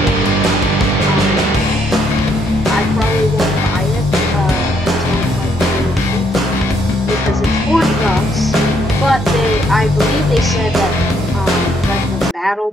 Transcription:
Already playing: overdriven electric guitar D5
0.07 picked electric bass G1, distorted electric guitar G2 D3 G3, kick, crash
0.25 picked electric bass G1, distorted electric guitar G2 D3 G3, crash
0.43 picked electric bass G1, distorted electric guitar G2 D3 G3, snare, crash
0.62 picked electric bass G1, distorted electric guitar G2 D3 G3, kick, crash
0.81 picked electric bass G1, distorted electric guitar G2 D3 G3, kick, snare
1.00 picked electric bass G1, distorted electric guitar G2 D3 G3, snare
1.17 picked electric bass G1, distorted electric guitar G2 D3 G3, snare
1.35 picked electric bass D2, distorted electric guitar G2 D3 G3, snare
1.54 picked electric bass D1, distorted electric guitar D2 A2 D3, kick, crash
1.73 picked electric bass D1, distorted electric guitar D2 A2
1.91 picked electric bass D1, distorted electric guitar D2 A2, snare, open hi-hat
2.09 distorted electric guitar D2 A2 D3
2.19 kick
2.27 picked electric bass A1, distorted electric guitar D2 A2, kick, open hi-hat
2.47 picked electric bass D1, distorted electric guitar D2 A2
2.65 picked electric bass D1, distorted electric guitar D2 A2 D3, snare, open hi-hat
2.83 picked electric bass F#1, distorted electric guitar D2 A2
3.01 picked electric bass G1, distorted electric guitar G2 D3 G3, kick, open hi-hat
3.20 distorted electric guitar G2 D3
3.38 picked electric bass G1, distorted electric guitar G2 D3, snare, open hi-hat
3.56 picked electric bass G1, distorted electric guitar G2 D3 G3
3.66 kick
3.75 picked electric bass B1, distorted electric guitar G2 D3, kick, open hi-hat
3.93 picked electric bass G1, distorted electric guitar G2 D3
4.12 picked electric bass E1, distorted electric guitar G2 D3 G3, snare, open hi-hat
4.31 distorted electric guitar G2 D3
4.49 picked electric bass F1, distorted electric guitar F2 C3 F3, kick, crash
4.68 picked electric bass F1, distorted electric guitar F2 C3
4.86 picked electric bass F1, distorted electric guitar F2 C3, snare, open hi-hat
5.04 distorted electric guitar F2 C3 F3
5.14 kick
5.23 picked electric bass C2, distorted electric guitar F2 C3, kick, open hi-hat
5.41 picked electric bass F1, distorted electric guitar F2 C3
5.60 picked electric bass F1, distorted electric guitar F2 C3 F3, snare, open hi-hat
5.78 picked electric bass F1, distorted electric guitar F2 C3
5.97 picked electric bass C2, distorted electric guitar C3 G3 C4, kick, open hi-hat
6.16 distorted electric guitar C3 G3
6.34 picked electric bass C2, distorted electric guitar C3 G3, snare, open hi-hat
6.52 picked electric bass C2, distorted electric guitar C3 G3 C4
6.61 kick
6.71 picked electric bass E1, distorted electric guitar C3 G3, kick, open hi-hat
6.89 picked electric bass C2, distorted electric guitar C3 G3
7.07 picked electric bass C2, distorted electric guitar C3 G3 C4, snare
7.26 distorted electric guitar C3 G3, floor tom
7.44 picked electric bass D1, distorted electric guitar D2 A2 D3, kick, crash
7.62 picked electric bass D1, distorted electric guitar D2 A2
7.81 picked electric bass D1, distorted electric guitar D2 A2, snare, open hi-hat
7.99 distorted electric guitar D2 A2 D3
8.08 kick
8.16 picked electric bass A1, distorted electric guitar D2 A2, kick, open hi-hat
8.35 picked electric bass D1, distorted electric guitar D2 A2
8.53 picked electric bass D1, distorted electric guitar D2 A2 D3, snare, open hi-hat
8.72 picked electric bass D1, distorted electric guitar D2 A2
8.89 picked electric bass G1, distorted electric guitar G2 D3 G3, kick, open hi-hat
9.09 distorted electric guitar G2 D3
9.25 picked electric bass G1, distorted electric guitar G2 D3, snare, open hi-hat
9.44 picked electric bass G1, distorted electric guitar G2 D3 G3
9.54 kick
9.63 picked electric bass B1, distorted electric guitar G2 D3, kick, open hi-hat
9.82 picked electric bass G1, distorted electric guitar G2 D3
9.99 picked electric bass G1, distorted electric guitar G2 D3 G3, snare, open hi-hat
10.18 distorted electric guitar G2 D3
10.36 picked electric bass F1, distorted electric guitar F2 C3 F3, kick, crash
10.56 picked electric bass F1, distorted electric guitar F2 C3
10.74 picked electric bass F1, distorted electric guitar F2 C3, snare, open hi-hat
10.92 distorted electric guitar F2 C3 F3
11.01 kick
11.10 picked electric bass C2, distorted electric guitar F2 C3, kick, open hi-hat
11.28 picked electric bass F1, distorted electric guitar F2 C3
11.46 picked electric bass F1, distorted electric guitar F2 C3 F3, snare, open hi-hat
11.66 picked electric bass F1, distorted electric guitar F2 C3
11.83 picked electric bass C2, distorted electric guitar C3 G3 C4, kick, open hi-hat
12.03 distorted electric guitar C3 G3
12.20 picked electric bass C2, distorted electric guitar C3 G3, snare, open hi-hat

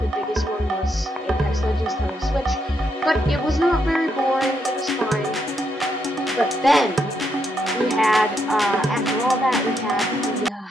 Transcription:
Already playing: string section C#4 F#4 B4 D#5
0.00 sub bass C#2
0.13 low woodblock
0.23 finger snap
0.36 sub bass C#2, cross-stick
0.47 low woodblock
0.59 sub bass C#2
0.70 low woodblock
0.83 sub bass C#2
0.93 sub bass G#1
1.06 low woodblock
1.16 finger snap
1.29 sub bass C#2, cross-stick, low woodblock
1.40 sub bass C#2, cross-stick, mid tom
1.63 low woodblock
1.76 sub bass D#2
1.86 low woodblock
1.99 sub bass C#2
2.09 finger snap
2.22 sub bass G#1, low woodblock
2.45 sub bass B1, low woodblock
2.69 sub bass C#2
2.79 sub bass G#1, low woodblock
3.02 finger snap, low woodblock
3.15 sub bass C#2, cross-stick
3.26 sub bass C#2, mid tom
3.39 low woodblock
3.49 sub bass C#2
3.62 low woodblock
3.72 sub bass G#1
3.95 finger snap, low woodblock
4.08 cross-stick
4.19 low woodblock
4.42 synth arpeggio sound C#4, clap, riser, low woodblock
4.65 closed hi-hat, cabasa, low woodblock
4.78 cabasa
4.88 synth arpeggio sound C#4, clap
5.01 synth arpeggio sound C#4, cross-stick, low woodblock
5.12 cross-stick, closed hi-hat, mid tom
5.24 cabasa, low woodblock
5.35 clap
5.48 synth arpeggio sound C#4, cabasa
5.58 synth arpeggio sound C#4, closed hi-hat, low woodblock
5.81 clap, low woodblock
6.04 synth arpeggio sound C#4, closed hi-hat
6.17 synth arpeggio sound C#4, closed hi-hat, low woodblock
6.28 clap
6.41 low woodblock
6.51 closed hi-hat, cabasa
6.64 synth arpeggio sound C#4
6.74 synth arpeggio sound C#4, clap, low woodblock
6.98 cross-stick, closed hi-hat, mid tom, low woodblock
7.10 cabasa
7.21 synth arpeggio sound C#4, clap
7.34 synth arpeggio sound C#4, low woodblock
7.44 closed hi-hat
7.57 cabasa, low woodblock
7.67 clap
7.80 synth arpeggio sound C#4, cross-stick
7.91 synth arpeggio sound C#4, closed hi-hat, low woodblock
8.04 closed hi-hat, cabasa
8.14 clap, low woodblock
8.37 synth arpeggio sound C#4, closed hi-hat, cabasa
8.50 synth arpeggio sound C#4, cabasa, low woodblock
8.60 clap
8.73 cross-stick, low woodblock
8.84 cross-stick, closed hi-hat, mid tom
8.97 synth arpeggio sound C#4, cabasa
9.07 synth arpeggio sound C#4, clap, low woodblock
9.20 cabasa
9.30 closed hi-hat, low woodblock
9.54 synth arpeggio sound C#4, clap
9.66 synth arpeggio sound C#4, low woodblock
9.77 closed hi-hat
9.90 closed hi-hat, low woodblock
10.00 clap
10.13 synth arpeggio sound C#4
10.23 synth arpeggio sound C#4, closed hi-hat, cabasa, low woodblock
10.36 cabasa

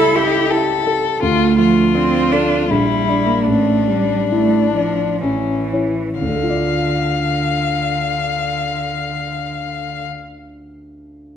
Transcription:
Already playing: grand piano C#2 G3 E4, violin E4, cello A4
0.16 cello E4, violin G4, grand piano A4
0.50 grand piano G4, violin A4
0.86 grand piano A4
1.22 grand piano D2, cello A3, violin F4
1.58 grand piano F3, violin F4
1.95 cello C4, grand piano D4
2.32 cello D4, grand piano A4
2.70 grand piano A#1, cello G3, violin E4
3.08 grand piano D4 D5
3.26 cello A#3
3.46 grand piano A1, cello A3, violin D4
3.88 grand piano G3, cello G3
4.31 cello A3, grand piano E4
4.75 cello F3, grand piano D5
5.21 grand piano A1, cello E3, violin C#4
5.73 grand piano E4 C#5
6.20 grand piano D2, cello D3, violin F5
6.29 grand piano D3
6.36 grand piano A3
6.43 grand piano F4
6.50 grand piano D5
6.57 grand piano F5

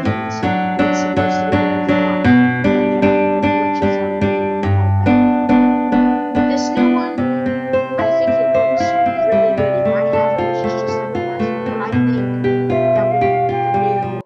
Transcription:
0.05 nylon-string guitar A2
0.43 nylon-string guitar F#3 D4
0.79 nylon-string guitar F#3 D4
1.16 nylon-string guitar F#3 D4
1.52 nylon-string guitar F#3 D4
1.88 nylon-string guitar F#3 D4
2.24 nylon-string guitar B2
2.64 nylon-string guitar G3 D4
3.02 nylon-string guitar G3 D4
3.42 nylon-string guitar G3 D4
3.82 nylon-string guitar G3 D4
4.21 nylon-string guitar G3 D4
4.63 nylon-string guitar G2
5.06 nylon-string guitar B3 D4
5.49 nylon-string guitar B3 D4
5.92 nylon-string guitar B3 D4
6.35 nylon-string guitar B3 D4
6.77 nylon-string guitar B3 D4
7.17 nylon-string guitar C3, recorder C5 D5
7.46 nylon-string guitar C4
7.73 nylon-string guitar C5
7.99 nylon-string guitar E4, recorder E5 F5
8.27 nylon-string guitar C4
8.54 nylon-string guitar C5
8.77 nylon-string guitar E4, recorder F5
9.06 nylon-string guitar C4
9.17 recorder E5
9.32 nylon-string guitar G3
9.57 nylon-string guitar C3, recorder D5
9.85 nylon-string guitar A3
10.13 nylon-string guitar A4
10.36 nylon-string guitar F4, recorder C5
10.64 nylon-string guitar A3
10.88 nylon-string guitar A4
11.13 nylon-string guitar F4, recorder B4
11.39 nylon-string guitar A3
11.66 nylon-string guitar C4
11.75 recorder A4
11.92 nylon-string guitar B2, recorder B4
12.17 nylon-string guitar G3
12.44 nylon-string guitar G4
12.70 nylon-string guitar F4, recorder E5
12.95 nylon-string guitar G3
13.11 recorder F5
13.21 nylon-string guitar G4
13.49 nylon-string guitar F4, recorder G5
13.74 nylon-string guitar G3
14.02 nylon-string guitar F3

